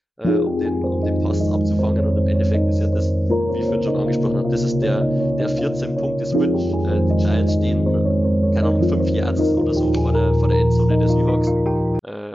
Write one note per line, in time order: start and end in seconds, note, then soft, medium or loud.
0.24 3.27 F2 medium
0.24 3.27 D#3 medium
0.24 3.25 F3 medium
0.24 3.27 G#3 medium
0.24 3.26 C4 medium
0.24 3.27 D#4 medium
0.24 0.41 F4 medium
0.24 3.27 G#4 medium
0.24 0.42 F5 medium
0.46 0.60 G4 medium
0.46 0.61 G5 medium
0.65 0.79 G#4 medium
0.65 0.80 G#5 medium
0.84 0.99 C4 medium
0.84 0.98 C5 medium
1.03 1.39 D#4 medium
1.03 1.38 D#5 medium
1.41 1.77 D#4 medium
1.41 1.76 D#5 medium
1.79 1.94 C4 medium
1.79 1.93 C5 medium
1.98 2.13 C#4 medium
1.98 2.12 C#5 medium
2.17 2.32 C4 medium
2.17 2.31 C5 medium
2.36 2.51 C#4 medium
2.36 2.50 C#5 medium
2.54 2.91 D#4 medium
2.54 2.90 D#5 medium
2.93 3.29 C4 medium
2.93 3.28 C5 medium
3.29 6.31 C3 medium
3.29 6.31 C#3 medium
3.29 6.30 A#3 medium
3.29 6.31 A#3 medium
3.29 6.30 F4 medium
3.29 3.45 A#4 medium
3.29 6.31 C5 medium
3.29 6.31 C#5 medium
3.29 3.45 A#5 medium
3.49 3.64 C4 medium
3.49 3.64 C5 medium
3.68 3.83 C#4 medium
3.68 3.83 C#5 medium
3.87 4.02 D#4 medium
3.87 4.02 D#5 medium
4.06 4.42 F4 medium
4.06 4.42 F5 medium
4.45 4.81 F4 medium
4.45 4.80 F5 medium
4.82 4.97 C#4 medium
4.82 4.97 C#5 medium
5.01 5.16 D#4 medium
5.01 5.16 D#5 medium
5.20 5.35 C#4 medium
5.20 5.35 C#5 medium
5.40 5.54 D#4 medium
5.40 5.54 D#5 medium
5.58 5.95 F4 medium
5.58 5.94 F5 medium
5.97 6.12 C#4 medium
5.97 6.11 C#5 medium
6.32 9.35 F2 medium
6.32 9.35 D#3 medium
6.32 8.76 F3 medium
6.32 9.35 G#3 medium
6.32 8.77 C4 medium
6.32 8.77 D#4 medium
6.32 6.49 F4 medium
6.32 8.78 G#4 medium
6.32 6.49 F5 medium
6.54 6.68 G4 medium
6.54 6.68 G5 medium
6.73 6.87 G#4 medium
6.73 6.87 G#5 medium
6.91 7.06 C4 medium
6.91 7.06 C5 medium
7.10 7.46 D#4 medium
7.10 7.46 D#5 medium
7.48 7.84 D#4 medium
7.48 7.84 D#5 medium
7.86 8.01 C4 medium
7.86 8.01 C5 loud
8.05 8.20 C#4 medium
8.05 8.20 C#5 medium
8.24 8.39 C4 medium
8.24 8.39 C5 medium
8.43 8.58 C#4 medium
8.43 8.58 C#5 medium
8.62 8.98 D#4 medium
8.62 8.98 D#5 medium
8.80 9.38 F3 soft
8.80 9.38 C4 soft
8.80 9.37 D#4 soft
8.80 9.38 F4 medium
9.00 9.36 C4 medium
9.00 9.36 C5 medium
9.37 11.99 D#2 medium
9.37 11.99 A#2 medium
9.37 11.99 D#3 medium
9.37 11.99 F3 medium
9.37 11.99 D#4 medium
9.37 9.53 D#4 medium
9.37 11.99 F4 medium
9.37 11.99 A#4 medium
9.37 9.53 D#5 medium
9.57 9.72 F4 medium
9.57 9.72 F5 medium
9.76 9.91 G4 medium
9.76 9.91 G5 medium
9.95 10.10 G#4 medium
9.95 10.10 G#5 medium
10.14 10.50 A#4 medium
10.14 10.50 A#5 medium
10.52 10.88 A#4 medium
10.52 10.88 A#5 medium
10.90 11.04 D#4 loud
10.90 11.05 D#5 medium
11.09 11.23 F4 medium
11.09 11.24 F5 medium
11.28 11.42 D#4 medium
11.28 11.43 D#5 medium
11.47 11.61 F4 medium
11.47 11.62 F5 medium
11.66 11.99 G4 medium
11.66 11.99 G5 medium